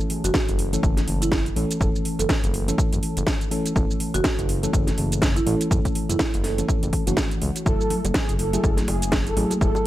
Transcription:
Already playing: E3 A3 C#4 A4
0.00 shaker
0.10 open hi-hat
0.24 F#1 F#4, closed hi-hat, shaker
0.34 kick, snare, shaker
0.49 F#1, closed hi-hat, shaker
0.59 open hi-hat
0.73 E3 A3 C#4 A4, closed hi-hat, shaker
0.83 F#1 E3 A3 C#4 A4, kick, shaker
0.97 snare, closed hi-hat, shaker
1.07 F#1, open hi-hat
1.22 E4, closed hi-hat, shaker
1.32 kick, snare, shaker
1.46 closed hi-hat, shaker
1.56 A1 E3 A3 C#4 A4, open hi-hat
1.71 closed hi-hat, shaker
1.80 F#1 E3 A3 C#4 A4, kick, shaker
1.96 shaker
2.05 open hi-hat
2.19 F#1 A4, closed hi-hat, shaker
2.29 kick, snare, shaker
2.44 F#1, closed hi-hat, shaker
2.54 open hi-hat
2.68 E3 A3 C#4 A4, closed hi-hat, shaker
2.78 E3 A3 C#4 A4, kick, shaker
2.93 F#1, closed hi-hat, shaker
3.03 open hi-hat
3.17 F#1, closed hi-hat, shaker
3.27 kick, snare, shaker
3.41 closed hi-hat, shaker
3.51 E3 A3 C#4 A4, open hi-hat
3.66 closed hi-hat, shaker
3.75 F#1 E3 A3 C#4 A4, kick, shaker
3.91 shaker
4.00 open hi-hat
4.14 F#1 F#4, closed hi-hat, shaker
4.24 kick, snare, shaker
4.39 F#1, closed hi-hat, shaker
4.49 open hi-hat
4.63 E3 A3 C#4 A4, closed hi-hat, shaker
4.73 F#1 E3 A3 A4, kick, shaker
4.87 snare, closed hi-hat, shaker
4.98 F#1, open hi-hat
5.12 closed hi-hat, shaker
5.22 kick, snare, shaker
5.36 E4, closed hi-hat, shaker
5.46 A1 E3 A3 C#4 A4, open hi-hat
5.61 closed hi-hat, shaker
5.70 F#1 E3 A3 C#4 A4, kick, shaker
5.85 kick, closed hi-hat, shaker
5.95 open hi-hat
6.09 F#1 E4, closed hi-hat, shaker
6.19 kick, snare, shaker
6.34 F#1, closed hi-hat, shaker
6.44 A4, snare, open hi-hat
6.58 E3 A3 C#4 A4, closed hi-hat, shaker
6.68 A3, kick, shaker
6.83 F#1, closed hi-hat, shaker
6.93 kick, open hi-hat
7.07 F#1 E3 A3 C#4 F#4, closed hi-hat, shaker
7.17 kick, snare, shaker
7.31 closed hi-hat, shaker
7.42 C#2, open hi-hat
7.56 closed hi-hat, shaker
7.66 F#1 F#3 A3 E4 A4, kick, high bongo, shaker
7.81 shaker
7.90 open hi-hat, low conga
8.05 F#1, closed hi-hat, high bongo, high conga, shaker
8.14 G#4, kick, snare, shaker
8.29 F#1, closed hi-hat, shaker
8.39 A4, open hi-hat, high conga
8.53 F#3 A3 E4 G#4, closed hi-hat, high bongo, shaker
8.63 F#1 F#3 A3 E4 G#4, kick, shaker
8.77 snare, closed hi-hat, high conga, shaker
8.88 F#1 G#4, open hi-hat, high bongo
9.02 closed hi-hat, shaker
9.12 kick, snare, high conga, shaker
9.27 A4, closed hi-hat, shaker
9.36 A1 F#3 A3 E4 G#4, open hi-hat, high bongo
9.50 closed hi-hat, high conga, shaker
9.61 F#1 F#3 A3 E4 G#4 A4, kick, shaker
9.75 high bongo, shaker

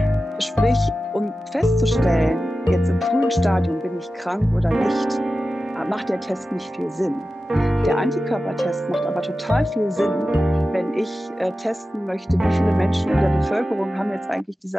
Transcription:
Already playing: G#1 F3 C4 D#4 F4 D#5
0.57 G#1 F5
1.63 A1 A4
1.91 A#3 C4
1.97 A#1 D4
2.02 F4
2.67 F2 A#4
3.02 F5
3.22 A#4
3.37 F2
4.41 A1
4.71 A#3 C4
4.78 C#4 G4
4.84 D4
7.49 D3 A#3
7.55 G1 F4
7.60 A#4
7.83 A4
7.90 A#4
8.59 C5
8.94 D5
9.50 A1 D#5
9.96 A#3 D4 F4 D5
10.02 A4
10.28 A#3 D4
10.34 D#2 F4 A#4
10.38 G4
12.29 F2
12.40 F2 A3 C4 D#4
12.45 G4
13.07 C4 D4
13.14 D2 F4
13.18 G4

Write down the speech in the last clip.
Sprich, um festzustellen, jetzt im frühen Stadium bin ich krank oder nicht, macht der Test nicht viel Sinn. Der Antikörpertest macht aber total viel Sinn, wenn ich äh, testen möchte, wie viele Menschen in der Bevölkerung haben jetzt eigentlich diese